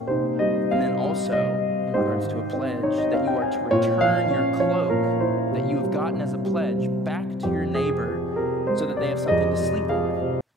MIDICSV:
0, 0, Header, 1, 2, 480
1, 0, Start_track
1, 0, Tempo, 623053
1, 69, Time_signature, 3, 2, 24, 8
1, 1506, Tempo, 594059
1, 4386, Tempo, 637620
1, 6306, Tempo, 611621
1, 8141, End_track
2, 0, Start_track
2, 0, Title_t, "Grand piano"
2, 0, Program_c, 0, 0
2, 0, Control_c, 0, 64, 127
2, 0, Note_on_c, 0, 46, 61
2, 0, Note_on_c, 0, 53, 49
2, 0, Note_on_c, 0, 58, 48
2, 0, Note_on_c, 0, 61, 53
2, 0, Note_on_c, 0, 73, 63
2, 0, Note_on_c, 0, 77, 89
2, 57, Note_on_c, 0, 72, 70
2, 58, Note_on_c, 0, 48, 49
2, 78, Note_on_c, 0, 63, 54
2, 79, Control_c, 0, 64, 0
2, 80, Note_off_c, 0, 53, 0
2, 81, Note_off_c, 0, 61, 0
2, 81, Note_off_c, 0, 73, 0
2, 82, Note_off_c, 0, 58, 0
2, 82, Note_off_c, 0, 77, 0
2, 83, Note_off_c, 0, 46, 0
2, 231, Control_c, 0, 64, 127
2, 294, Note_off_c, 0, 72, 0
2, 301, Note_on_c, 0, 75, 78
2, 309, Note_on_c, 0, 55, 43
2, 536, Note_off_c, 0, 75, 0
2, 550, Note_off_c, 0, 48, 0
2, 550, Note_on_c, 0, 77, 86
2, 561, Note_on_c, 0, 48, 43
2, 776, Note_off_c, 0, 63, 0
2, 783, Note_off_c, 0, 55, 0
2, 795, Note_on_c, 0, 55, 54
2, 1018, Note_on_c, 0, 75, 82
2, 1019, Note_off_c, 0, 48, 0
2, 1031, Note_on_c, 0, 48, 53
2, 1049, Note_off_c, 0, 77, 0
2, 1481, Note_off_c, 0, 55, 0
2, 1487, Note_off_c, 0, 48, 0
2, 1493, Note_on_c, 0, 72, 83
2, 1501, Note_on_c, 0, 44, 62
2, 1510, Note_off_c, 0, 75, 0
2, 1517, Control_c, 0, 64, 0
2, 1519, Note_on_c, 0, 67, 53
2, 1680, Control_c, 0, 64, 127
2, 1737, Note_on_c, 0, 51, 47
2, 1973, Note_on_c, 0, 60, 54
2, 2216, Note_on_c, 0, 63, 59
2, 2216, Note_on_c, 0, 73, 72
2, 2328, Note_off_c, 0, 73, 0
2, 2336, Note_on_c, 0, 75, 69
2, 2418, Note_off_c, 0, 72, 0
2, 2431, Note_off_c, 0, 67, 0
2, 2445, Note_off_c, 0, 60, 0
2, 2448, Note_off_c, 0, 75, 0
2, 2458, Note_on_c, 0, 60, 58
2, 2458, Note_on_c, 0, 77, 71
2, 2569, Note_off_c, 0, 77, 0
2, 2572, Note_on_c, 0, 79, 67
2, 2663, Note_off_c, 0, 51, 0
2, 2685, Note_off_c, 0, 79, 0
2, 2689, Note_on_c, 0, 80, 66
2, 2898, Note_off_c, 0, 44, 0
2, 2910, Note_off_c, 0, 63, 0
2, 2913, Note_off_c, 0, 80, 0
2, 2919, Note_off_c, 0, 60, 0
2, 2923, Note_on_c, 0, 73, 99
2, 2927, Note_on_c, 0, 46, 60
2, 2942, Note_on_c, 0, 65, 73
2, 2944, Control_c, 0, 64, 0
2, 3090, Control_c, 0, 64, 127
2, 3165, Note_on_c, 0, 53, 54
2, 3165, Note_on_c, 0, 77, 113
2, 3173, Note_off_c, 0, 73, 0
2, 3405, Note_on_c, 0, 61, 55
2, 3625, Note_off_c, 0, 65, 0
2, 3634, Note_off_c, 0, 53, 0
2, 3644, Note_on_c, 0, 73, 91
2, 3646, Note_on_c, 0, 53, 54
2, 3664, Note_off_c, 0, 77, 0
2, 3881, Note_off_c, 0, 46, 0
2, 3883, Note_on_c, 0, 70, 77
2, 3893, Note_on_c, 0, 46, 57
2, 3896, Note_off_c, 0, 73, 0
2, 4114, Note_off_c, 0, 70, 0
2, 4128, Note_on_c, 0, 72, 71
2, 4139, Note_on_c, 0, 64, 51
2, 4354, Note_off_c, 0, 61, 0
2, 4361, Note_off_c, 0, 53, 0
2, 4372, Note_off_c, 0, 46, 0
2, 4381, Note_on_c, 0, 48, 55
2, 4395, Control_c, 0, 64, 0
2, 4527, Control_c, 0, 64, 127
2, 4618, Note_on_c, 0, 55, 44
2, 4837, Note_off_c, 0, 48, 0
2, 4849, Note_on_c, 0, 48, 47
2, 5075, Note_off_c, 0, 55, 0
2, 5086, Note_on_c, 0, 55, 47
2, 5321, Note_off_c, 0, 48, 0
2, 5333, Note_on_c, 0, 48, 47
2, 5556, Note_off_c, 0, 72, 0
2, 5561, Note_off_c, 0, 64, 0
2, 5809, Note_off_c, 0, 55, 0
2, 5816, Note_off_c, 0, 48, 0
2, 5826, Note_on_c, 0, 67, 63
2, 5830, Note_on_c, 0, 41, 48
2, 5836, Note_on_c, 0, 60, 45
2, 5844, Control_c, 0, 64, 0
2, 5972, Control_c, 0, 64, 127
2, 6051, Note_off_c, 0, 67, 0
2, 6062, Note_on_c, 0, 68, 77
2, 6071, Note_on_c, 0, 48, 41
2, 6311, Note_on_c, 0, 53, 44
2, 6519, Note_off_c, 0, 60, 0
2, 6536, Note_on_c, 0, 70, 72
2, 6543, Note_off_c, 0, 48, 0
2, 6555, Note_on_c, 0, 48, 46
2, 6559, Note_off_c, 0, 68, 0
2, 6765, Note_off_c, 0, 70, 0
2, 6776, Note_on_c, 0, 72, 75
2, 6794, Note_on_c, 0, 56, 46
2, 7004, Note_off_c, 0, 72, 0
2, 7010, Note_on_c, 0, 74, 75
2, 7018, Note_off_c, 0, 48, 0
2, 7030, Note_on_c, 0, 48, 42
2, 7233, Note_off_c, 0, 41, 0
2, 7240, Note_off_c, 0, 53, 0
2, 7240, Note_off_c, 0, 74, 0
2, 7254, Note_on_c, 0, 75, 88
2, 7259, Note_on_c, 0, 68, 63
2, 7270, Note_on_c, 0, 41, 51
2, 7495, Note_off_c, 0, 48, 0
2, 7506, Note_on_c, 0, 48, 47
2, 7711, Note_off_c, 0, 75, 0
2, 7722, Note_off_c, 0, 56, 0
2, 7733, Note_off_c, 0, 68, 0
2, 7736, Note_on_c, 0, 77, 80
2, 7745, Note_on_c, 0, 53, 48
2, 7745, Note_on_c, 0, 68, 58
2, 7980, Note_off_c, 0, 48, 0
2, 7992, Note_on_c, 0, 48, 47
2, 8141, Note_off_c, 0, 41, 0
2, 8141, Note_off_c, 0, 48, 0
2, 8141, Note_off_c, 0, 53, 0
2, 8141, Note_off_c, 0, 68, 0
2, 8141, Note_off_c, 0, 77, 0
2, 8141, End_track
0, 0, End_of_file